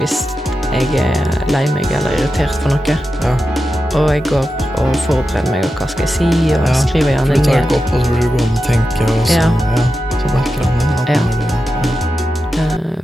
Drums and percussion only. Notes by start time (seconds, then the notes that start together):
0.11 snare, closed hi-hat
0.20 kick
0.29 closed hi-hat
0.37 snare
0.46 kick, closed hi-hat
0.63 snare, closed hi-hat
0.80 snare, closed hi-hat
0.89 snare
0.98 closed hi-hat
1.15 closed hi-hat
1.32 kick, closed hi-hat
1.49 snare, closed hi-hat
1.66 snare, closed hi-hat
1.84 kick, closed hi-hat, crash
2.01 closed hi-hat
2.18 snare, closed hi-hat
2.27 snare
2.35 kick, closed hi-hat
2.53 closed hi-hat
2.61 snare
2.70 closed hi-hat
2.87 snare, closed hi-hat
2.96 kick
3.04 closed hi-hat
3.13 snare
3.22 kick, closed hi-hat
3.39 closed hi-hat
3.56 snare, closed hi-hat
3.65 snare
3.73 closed hi-hat
3.91 closed hi-hat
4.08 kick, closed hi-hat
4.25 snare, closed hi-hat
4.34 kick
4.42 snare, closed hi-hat
4.60 kick, closed hi-hat
4.77 closed hi-hat
4.94 snare, closed hi-hat
5.03 snare
5.11 kick, closed hi-hat
5.29 closed hi-hat
5.37 snare
5.46 closed hi-hat
5.63 snare, closed hi-hat
5.72 kick
5.80 closed hi-hat
5.89 snare
5.98 kick, closed hi-hat
6.15 closed hi-hat
6.32 snare, closed hi-hat
6.41 snare
6.49 closed hi-hat
6.66 closed hi-hat
6.84 kick, closed hi-hat
7.01 snare, closed hi-hat
7.10 kick
7.18 snare, closed hi-hat
7.35 kick, closed hi-hat
7.53 closed hi-hat
7.70 snare, closed hi-hat
7.79 snare
7.87 kick, closed hi-hat
8.04 closed hi-hat
8.13 snare
8.21 closed hi-hat
8.39 snare, closed hi-hat
8.48 kick
8.56 closed hi-hat
8.65 snare
8.73 kick, closed hi-hat
8.91 closed hi-hat
9.08 snare, closed hi-hat
9.16 snare
9.25 closed hi-hat
9.42 closed hi-hat
9.59 kick, closed hi-hat
9.77 snare, closed hi-hat
9.85 kick
9.94 snare, closed hi-hat
10.11 kick, closed hi-hat
10.28 closed hi-hat
10.46 snare, closed hi-hat
10.54 snare
10.63 kick, closed hi-hat
10.80 closed hi-hat
10.89 snare
10.97 closed hi-hat
11.15 snare, closed hi-hat
11.23 kick
11.32 closed hi-hat
11.41 snare
11.49 kick, closed hi-hat
11.67 snare, closed hi-hat
11.84 snare, closed hi-hat
11.93 snare
12.01 closed hi-hat
12.18 closed hi-hat
12.35 closed hi-hat
12.53 snare, closed hi-hat
12.70 snare, closed hi-hat